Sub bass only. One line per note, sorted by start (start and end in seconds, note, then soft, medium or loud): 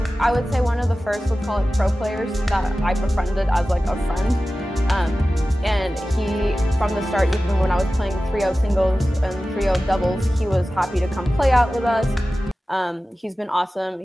0.00 0.31 F1 medium
0.35 0.53 A#2 medium
0.51 0.62 A#1 medium
0.82 0.93 F2 medium
1.57 1.69 G#1 loud
1.73 1.84 C2 medium
2.34 2.73 D#1 medium
2.78 3.40 D#1 medium
3.38 3.63 G#1 medium
3.68 3.93 D#1 loud
4.00 4.12 D#1 loud
4.16 4.27 G1 medium
4.76 5.16 A#1 medium
5.20 5.38 D#2 medium
5.36 5.47 D#1 medium
5.66 5.77 A#1 medium
6.41 6.54 F1 loud
6.57 6.68 A1 medium
7.18 7.64 C2 loud
7.63 8.34 F1 medium
8.53 8.78 A#1 medium
8.84 8.97 A#1 loud
9.00 9.11 D2 medium
9.60 10.00 F1 medium
10.04 10.22 A#2 medium
10.21 10.32 A#1 medium
10.51 10.62 F2 medium
11.26 11.39 G#1 loud
11.43 11.53 C2 medium
12.03 12.42 D#1 medium
12.47 12.51 D#1 medium